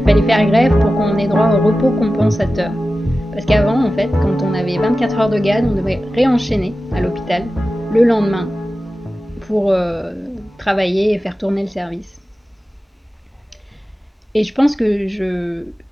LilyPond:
<<
  \new Staff \with { instrumentName = "Synth keys" } { \time 4/4 \key a \major \tempo 4 = 70 <e a cis' gis'>8. <e a cis' gis'>8. <e a cis' gis'>2~ <e a cis' gis'>8 | <d b cis' a'>8. <d b cis' a'>8. <d b cis' a'>2~ <d b cis' a'>8 | <e a cis' gis'>8. <e a cis' gis'>8. <e a cis' gis'>2~ <e a cis' gis'>8 | <d b cis' a'>8. <d b cis' a'>8. <d b cis' a'>2~ <d b cis' a'>8 | }
  \new Staff \with { instrumentName = "Analog synth bass" } { \clef bass \time 4/4 \key a \major a,,16 r8 cis,16 r4. a,16 e,,16 r8 e,,16 r16 | b,,16 r8 e,16 r4. fis,,16 fis,,16 r8 a,,16 r16 | a,,16 r8 cis,16 r4. a,16 e,,16 r8 e,,16 r16 | b,,16 r8 e,16 r4. a,,16 fis,,16 r8 fis,,16 r16 | }
>>